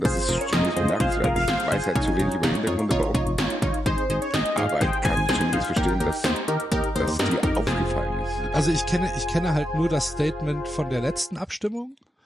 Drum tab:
HH |xxxxxxxxxxxxxxxx|xxxxxxxxxxxxxxxx|xxxxxxxxxxxxxxxx|xxxxxxxxxxxxxxxx|
SD |----o-------o---|----o-------o---|----o-------o---|----o-------o---|
BD |o-------o-o-----|o-------o-o---o-|o-------o-o-----|o-------o-----o-|

HH |----------------|----------------|
SD |o---------------|----------------|
BD |----------------|----------------|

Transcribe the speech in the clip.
Das ist zumindest bemerkenswert. Ich weiß halt zu wenig über die Hintergründe, warum. Aber ich kann zumindest verstehen, dass dass dir aufgefallen ist. Also ich kenne, ich kenne halt nur das Statement von der letzten Abstimmung,